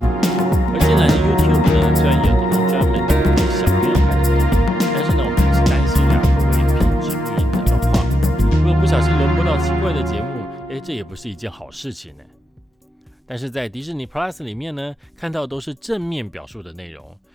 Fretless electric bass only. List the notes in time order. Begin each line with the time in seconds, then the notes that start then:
0.81 D#2
1.39 D#2
1.67 D#2
2.24 A#1
3.10 C#2
3.25 C#2
3.67 F#2
3.95 C#2
4.52 G#1
5.38 C#2
5.95 C#2
6.23 C#2
6.81 G#1
7.66 A#1
7.82 A#1
8.11 C#2
8.39 G#1
8.52 D#2